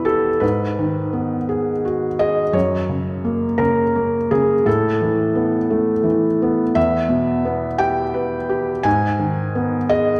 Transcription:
felt piano
Already playing: E2 B2 B3 E4 G4 B4 C#5
0.05 G4 A4
0.40 G#2 B4
0.79 D#3
1.13 B3
1.49 G#4
1.85 F#4
2.19 G#4 D#5
2.53 F#2 C#5
2.89 C#3
3.25 A#3
3.58 C#3 A#4
3.95 A#3
4.31 C#3 G#4
4.66 A2 A4
5.01 E3
5.35 B3
5.70 A3
6.03 E3
6.42 B3
6.75 E2 E5
7.09 B2
7.45 B3
7.78 G4 G5
8.14 B4
8.49 G4
8.83 G#2 G#5
9.19 D#3
9.55 B3
9.89 G#4 D#5

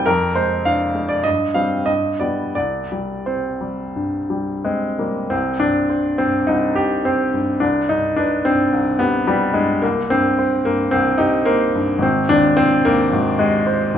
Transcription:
grand piano
Already playing: G3 C4 F5 G5
0.06 F2 A#4
0.35 G#3 C5
0.65 D4 F5
0.95 G#3
1.09 D5
1.24 G2 D#5
1.54 G3 C4 F5
1.86 G2 D#5
2.20 G3 B3 D5
2.55 C2 D5
2.92 G3
3.26 C4 C5
3.61 G3
3.96 G2
4.30 G3
4.65 G#3 C4
4.98 G3 A#3
5.30 C2 C4
5.60 G2 D4
5.90 C5
6.18 G2 C4
6.47 C2 D#4
6.76 G4
7.05 C4 C5
7.34 G2
7.60 C2 D4
7.89 G2 D#4
8.16 D4 B4
8.45 G2 C4
8.73 C2
8.99 B3 G4
9.27 G3 B4
9.54 G2 G#3
9.82 C2 A#3
10.10 G2 C4
10.39 C5
10.65 G2 A#3
10.91 C2 C4
11.18 D#4 G4
11.45 A#3 C5
11.75 G2
11.98 G#1 C4
12.29 D#2 D4
12.57 C4 C5
12.85 D#2 A#3
13.12 G#1
13.39 G#3 G4
13.67 C5
13.94 D#2

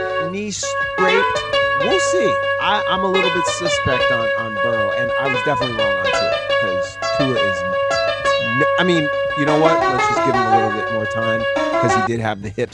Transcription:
sitar
Already playing: F#4
0.09 C#5
0.63 C#5
0.80 C#5
0.98 G#4
1.08 B4
1.35 D5
1.53 C#5
1.80 B4
1.90 C#5
2.07 C#5
2.25 C#5
2.43 C#5
2.61 C#5
2.78 C#5
3.14 G#4
3.23 B4
3.47 D5
3.65 C#5
3.85 C#5
3.92 B4
4.00 C#5
4.20 C#5
4.38 C#5
4.56 C#5
4.73 C#5
4.91 C#5
5.09 C#5
5.25 G#4
5.34 B4
5.61 D5
5.79 C#5
6.04 B4
6.13 E5
6.32 D5
6.49 C#5
6.67 C#5
6.84 C#5
7.02 E5
7.19 D5
7.36 C#5
7.57 C#5
7.73 C#5
7.91 E5
8.07 D5
8.24 C#5
8.61 C#5
8.79 C#5
8.95 C#5
9.13 C#5
9.30 C#5
9.47 D4
9.64 E4
9.81 F#4
9.98 G#4
10.16 E4
10.34 F#4
10.52 C#5
10.70 C#5
10.87 C#5
11.04 C#5
11.22 C#5
11.40 C#5
11.56 D4
11.73 E4
11.89 F#4

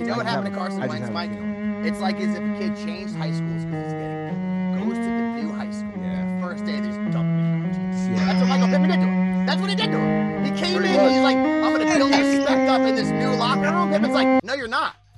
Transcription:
cello
Already playing: A#3
0.25 G3
0.79 G#3
3.14 E3
3.72 D#3
4.29 F#3
4.86 A#3
5.41 G#3
5.95 F#3
6.51 G#3
7.06 E3
7.64 F#3
9.82 D#3 G#3
10.37 G3
10.90 C4
11.44 D#4
11.96 C#4
12.48 C4
13.00 D#3 G#3
13.52 G3
14.05 C4

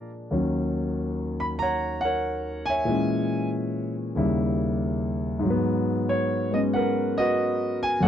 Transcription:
grand piano
Already playing: A#2 F3 G#3 D4
0.31 D#2 D#3 F#3 C#4
1.40 B5
1.59 C#5 F#5 A#5
2.01 A#4 F#5
2.05 C#5
2.66 G#5
2.70 C#5 E5
2.85 A#2 E3 G#3
2.90 C#4
4.15 D#2 C#3 G3 E4
5.39 G#2
5.43 F#3
5.50 B3
6.09 C#5
6.51 G#3 B3 C#4 D#5
6.73 A#4 B4 F#5
7.18 F#4 B4 D#5
7.83 G#5
8.00 F#2 F#3 A3 E4 C#5 F#5

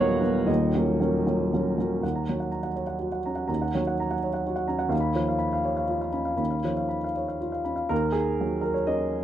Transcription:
upright piano
Already playing: D#1 D#2 C#5 D#5 F5 F#5
0.00 F#3 B3 A#4
0.22 F#3 B3 A#4
0.46 D#1 D#2 D#5
0.75 F#3 C#4 A#4
1.00 F#3 C#4 A#4
1.27 F#3 C#4 A#4
1.53 F#3 C#4 A#4
1.78 F#3 C#4 A#4
2.02 D#2 F#5
2.15 A#5
2.29 F#3 C#5
2.40 F#5
2.52 A#5
2.63 F#5
2.76 C#5
2.87 F#5
2.99 F#4
3.12 F#5
3.26 C#4 A#5
3.35 F#5
3.48 D#2 A#5
3.62 F#5
3.75 F#3 C#5
3.87 F#5
4.00 A#5
4.11 F#5
4.23 C#5
4.33 F#5
4.46 F#4
4.56 F#5
4.68 C#4 A#5
4.79 F#5
4.89 D#2 F5
5.00 B5
5.15 F3 C#5
5.28 F5
5.38 B5
5.53 F5
5.65 C#5
5.77 F5
5.89 F4
6.01 F5
6.13 C#4 B5
6.25 F5
6.36 D#2 B5
6.51 F5
6.64 F3 C#5
6.77 F5
6.89 B5
7.04 F5
7.16 C#5
7.28 F5
7.41 F4
7.52 F5
7.65 C#4 B5
7.76 F5
7.89 D#2 A#4
8.12 G#4
8.41 F#3
8.61 A#4
8.74 C#5
8.87 C#4 A#4 D#5

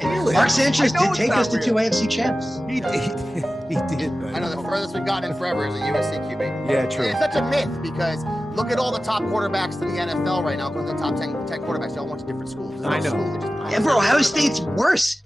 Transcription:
felt piano
0.03 D#2 C#5 A#5
0.34 A#2 C#5 G#5
0.65 D#3
0.95 G#3 F5
1.28 A#2 G#4 A#4 D#5
1.91 F2 D#4 G#4 C5
2.24 C3 C5 D#5 G5
2.55 D#3
2.84 G#3 G#4 C5 F5
3.14 C3
3.43 D#5
3.75 F2 C5 C#5 G#5
4.05 C3
4.35 F3
4.64 D#4 G#5
4.95 C3 F5
5.23 D#5
5.51 G#2 D#4 G4 C5
5.81 D#3 G5
5.94 G4 C5 D#5
6.15 C4
6.40 C5
6.44 D#3
6.68 G4 D#5
6.73 C4 C5
7.14 G5
7.31 G#5
7.35 D#2 C#5 F5
7.65 A#2
7.95 D#3
8.26 G#3 G#5
8.59 A#2 F5
8.74 D#5
8.91 C5
9.19 A#3 D4 F4
9.24 G2
9.49 G4
9.56 D3
9.81 F4
9.86 G2
10.13 D3 A#3 D4
10.18 F3
10.47 G2
10.75 F4
10.80 D3
10.89 D#4
11.04 C3 D4
11.09 G3 A#3
11.34 C4
11.38 G3
11.63 D#4
11.67 C3 G3 A#3
11.99 G3
12.27 C3
12.57 G3
12.84 G#2 G3 C4 D#4
13.13 D#3 F4
13.42 G4
13.71 G#4
13.76 D#3
14.02 G3 G4
14.34 D#3 D#4
14.38 A#3
14.67 G2

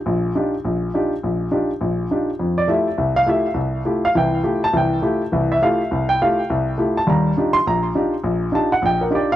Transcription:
grand piano
0.06 A#1
0.35 D4 D#4 F4 G4
0.64 A#1
0.94 D4 D#4 F4 G4
1.23 A#1
1.51 D4 D#4 F4 G4
1.81 A#1
2.11 D4 D#4 F4 G4
2.39 F2
2.58 D5
2.68 A3 E4 F4 G4 E5
2.98 C2
3.16 F5
3.26 A3 E4 F4 G4 E5
3.54 C2
3.85 A3 E4 F4 G4
4.05 F5
4.15 C2 E3 G5
4.43 A3 E4 F4 G4
4.64 A5
4.73 C2 E3
4.77 G5
5.02 A3 E4 F4 G4
5.32 C2 E3
5.52 E5
5.62 A3 E4 F4 G4 F5
5.91 C2
6.09 G5
6.22 A3 E4 F4 G4 F5
6.50 C2
6.78 A3 E4 F4 G4
6.97 A5
7.07 D#2 G3 A#5
7.37 D4 D#4 F4 G4
7.53 C6
7.67 A#1 A#5
7.95 D4 D#4 F4 G4
8.24 A#1
8.52 D4 D#4 F4 G4 A5
8.72 F#5
8.82 A#1 G5
9.01 A#4
9.10 D4 D#4 F4 G4
9.15 D5
9.32 F5

